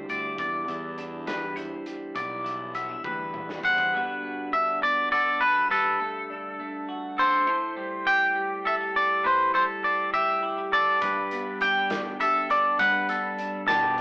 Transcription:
0.00 0.68 D3 medium
0.00 1.27 G3 medium
0.00 2.17 E4 medium
0.09 0.35 D2 medium
0.09 0.35 C4 soft
0.09 0.38 D5 medium
0.09 closed hi-hat medium
0.38 0.64 E2 medium
0.38 2.14 E2 medium
0.38 0.98 D5 medium
0.38 kick loud
0.38 closed hi-hat medium
0.67 1.71 E2 medium
0.67 1.56 E3 medium
0.67 closed hi-hat medium
0.98 2.18 D4 medium
0.98 closed hi-hat medium
1.27 1.86 G3 medium
1.27 1.56 B4 medium
1.27 snare loud
1.27 closed hi-hat medium
1.56 2.13 E3 medium
1.56 2.15 C5 medium
1.56 closed hi-hat medium
1.86 3.03 G3 soft
1.86 closed hi-hat medium
2.15 2.93 B1 loud
2.15 3.93 E2 medium
2.15 2.75 D5 medium
2.15 kick medium
2.15 closed hi-hat medium
2.44 3.32 E3 medium
2.44 closed hi-hat medium
2.75 2.89 B3 medium
2.75 3.05 E5 medium
2.75 closed hi-hat medium
2.89 3.93 D4 soft
3.04 3.56 E2 medium
3.04 3.62 G3 medium
3.04 3.63 B4 medium
3.04 kick medium
3.04 high tom medium
3.33 3.89 E3 medium
3.33 mid tom medium
3.49 snare medium
3.63 3.89 E2 medium
3.63 3.94 G3 medium
3.63 3.93 C5 medium
3.63 4.53 F#5 medium
3.63 kick medium
3.78 kick medium
3.93 5.67 G2 medium
3.93 7.48 D3 medium
3.93 4.22 B3 medium
3.93 4.53 D4 medium
3.93 5.11 F#4 medium
3.93 4.52 B4 medium
4.23 4.82 B3 medium
4.53 5.40 D4 medium
4.53 4.83 E5 medium
4.82 5.39 B3 medium
4.82 5.11 D5 medium
5.12 5.67 F#4 medium
5.12 5.70 A4 medium
5.12 5.42 D5 medium
5.40 5.55 B3 medium
5.40 5.71 B4 medium
5.55 5.70 D4 soft
5.69 7.43 G2 medium
5.69 7.19 A4 medium
5.69 6.00 B4 medium
6.00 6.59 A3 medium
6.00 6.59 A4 medium
6.30 7.17 D4 medium
6.60 7.76 A3 medium
6.89 7.44 F#4 medium
7.18 7.44 D4 medium
7.18 7.47 A4 medium
7.18 8.10 C5 loud
7.47 9.23 A2 medium
7.47 8.06 C5 medium
7.76 8.35 G3 medium
8.06 8.95 C4 medium
8.06 8.66 G4 medium
8.06 8.66 G5 loud
8.36 9.54 G3 medium
8.65 8.81 E4 medium
8.65 9.24 A4 medium
8.65 8.75 E5 medium
8.81 9.25 G4 medium
8.96 9.22 C4 soft
8.96 9.26 D5 medium
9.24 11.02 A2 medium
9.24 9.54 B4 medium
9.24 9.53 C5 medium
9.54 10.13 G3 medium
9.54 10.13 A4 medium
9.54 9.63 C5 medium
9.84 10.72 C4 medium
9.84 10.13 D5 medium
10.13 11.32 G3 medium
10.13 10.73 G4 medium
10.13 10.68 E5 loud
10.43 10.58 E4 medium
10.58 11.02 G4 medium
10.73 10.99 C4 soft
10.73 11.01 A4 medium
10.73 11.61 D5 loud
11.01 12.75 G2 medium
11.01 12.05 G2 medium
11.01 11.61 B4 medium
11.01 kick loud
11.01 closed hi-hat medium
11.31 11.90 B3 medium
11.31 closed hi-hat medium
11.61 12.49 D4 medium
11.61 12.20 G4 medium
11.61 12.20 G5 loud
11.61 closed hi-hat medium
11.90 13.09 B3 medium
11.90 snare loud
11.90 closed hi-hat loud
12.20 12.76 G4 medium
12.20 12.80 A4 medium
12.20 12.48 E5 medium
12.20 closed hi-hat medium
12.49 13.39 D4 medium
12.49 12.78 D5 medium
12.49 closed hi-hat medium
12.78 14.00 G2 medium
12.78 13.57 G3 medium
12.78 13.09 B4 medium
12.78 13.34 F#5 medium
12.78 kick loud
12.78 closed hi-hat medium
13.09 13.69 B3 medium
13.09 13.68 A4 medium
13.09 closed hi-hat medium
13.38 14.00 D4 medium
13.38 closed hi-hat medium
13.68 14.00 B2 loud
13.68 14.00 B3 medium
13.68 14.00 G4 medium
13.68 14.00 A5 loud
13.68 kick medium
13.68 snare loud
13.68 closed hi-hat medium

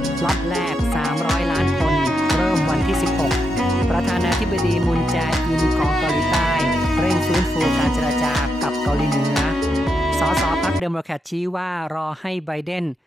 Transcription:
0.00 0.75 E3 medium
0.00 0.82 B3 medium
0.00 0.04 C#4 loud
0.00 0.29 E4 medium
0.00 0.55 G#4 medium
0.00 0.76 C#5 medium
0.00 0.78 C#6 medium
0.04 0.28 C#4 medium
0.04 shaker medium
0.17 shaker soft
0.29 0.53 E4 medium
0.29 kick loud
0.29 clap loud
0.29 shaker soft
0.55 0.69 G#4 loud
0.55 shaker medium
0.67 shaker soft
0.79 1.32 A#3 medium
0.79 0.94 A#3 medium
0.79 4.79 F#4 medium
0.79 2.79 F#5 medium
0.79 4.79 A#5 medium
0.79 kick loud
0.79 shaker soft
0.92 low woodblock medium
1.05 1.29 C#4 medium
1.05 low woodblock medium
1.05 shaker medium
1.17 shaker soft
1.30 1.82 C#4 loud
1.30 1.54 E4 medium
1.30 kick loud
1.30 clap loud
1.30 shaker soft
1.55 1.72 F#1 loud
1.55 1.79 F#4 loud
1.55 shaker medium
1.67 shaker soft
1.80 1.96 F#1 medium
1.80 2.07 E4 loud
1.80 2.05 E4 medium
1.80 kick loud
1.80 shaker soft
2.05 2.30 C#4 medium
2.05 2.83 D#4 loud
2.05 shaker medium
2.18 shaker soft
2.30 2.55 A#3 medium
2.30 kick loud
2.30 clap medium
2.56 3.50 A#1 medium
2.56 2.71 C#4 loud
2.56 shaker medium
2.68 shaker soft
2.81 3.32 C#4 loud
2.81 2.96 E4 medium
2.81 8.82 D#5 medium
2.81 kick loud
2.81 shaker soft
2.94 low woodblock medium
3.06 3.31 F#4 medium
3.06 low woodblock medium
3.06 shaker medium
3.19 shaker soft
3.31 3.46 E4 medium
3.31 kick loud
3.31 clap medium
3.31 shaker soft
3.57 3.73 F#1 medium
3.57 3.83 B3 loud
3.57 3.81 C#4 loud
3.57 shaker medium
3.69 shaker soft
3.82 4.58 A#3 loud
3.82 4.06 A#3 medium
3.82 kick loud
3.82 shaker soft
4.07 4.51 E1 medium
4.07 4.31 C#4 medium
4.07 shaker medium
4.20 shaker soft
4.32 4.57 E4 medium
4.32 kick loud
4.32 clap medium
4.32 shaker soft
4.57 4.74 G#1 medium
4.57 4.72 F#4 loud
4.57 low woodblock medium
4.57 shaker medium
4.71 shaker soft
4.83 5.39 B1 loud
4.83 4.97 A#3 medium
4.83 5.35 B3 medium
4.83 8.82 A#5 medium
4.83 8.82 B5 medium
4.83 kick loud
4.83 shaker soft
4.96 low woodblock medium
5.08 5.32 B3 medium
5.08 low woodblock medium
5.08 shaker medium
5.21 shaker soft
5.33 5.57 D#4 medium
5.33 5.85 D#4 loud
5.33 kick loud
5.33 clap medium
5.33 shaker soft
5.58 5.75 B1 loud
5.58 5.82 F#4 medium
5.58 shaker medium
5.71 shaker soft
5.83 6.00 B1 medium
5.83 6.08 D#4 medium
5.83 6.10 F#4 loud
5.83 kick loud
5.83 shaker soft
6.09 7.41 F#1 loud
6.09 6.33 B3 medium
6.09 6.86 E4 loud
6.09 shaker medium
6.22 shaker soft
6.34 6.58 A#3 medium
6.34 kick loud
6.34 clap medium
6.34 shaker soft
6.59 6.74 B3 loud
6.59 shaker medium
6.72 shaker soft
6.84 7.35 D#4 loud
6.84 6.99 D#4 medium
6.84 kick loud
6.84 shaker soft
6.97 low woodblock medium
7.10 7.34 F#4 medium
7.10 low woodblock medium
7.10 shaker medium
7.22 shaker soft
7.35 7.49 D#4 medium
7.35 kick loud
7.35 clap medium
7.35 shaker soft
7.60 7.76 B1 loud
7.60 7.84 B3 loud
7.60 7.88 C#4 loud
7.60 shaker medium
7.73 shaker soft
7.85 8.09 A#3 medium
7.85 8.61 B3 loud
7.85 kick loud
7.85 shaker soft
8.11 8.35 B3 medium
8.11 shaker medium
8.23 shaker soft
8.36 8.60 D#4 medium
8.36 kick loud
8.36 clap medium
8.36 shaker soft
8.61 8.76 F#4 loud
8.61 shaker medium
8.74 shaker soft
8.86 9.38 A3 loud
8.86 9.01 C#4 medium
8.86 10.80 F#4 medium
8.86 10.80 C#6 medium
8.86 kick loud
8.86 shaker soft
8.99 low woodblock medium
9.12 9.36 D4 medium
9.12 low woodblock medium
9.12 shaker medium
9.24 shaker soft
9.37 9.88 C#4 loud
9.37 9.61 F#4 medium
9.37 kick loud
9.37 clap loud
9.61 9.78 D2 loud
9.61 9.86 A4 loud
9.61 shaker medium
9.75 shaker soft
9.87 10.03 D2 medium
9.87 10.80 E4 loud
9.87 10.11 F#4 medium
9.87 kick loud
9.87 shaker soft
10.12 10.36 D4 medium
10.12 shaker medium
10.25 shaker soft
10.37 10.61 C#4 medium
10.37 kick medium
10.37 clap medium
10.37 shaker soft
10.62 10.80 F#2 loud
10.62 10.77 D4 loud
10.62 shaker medium
10.75 shaker soft

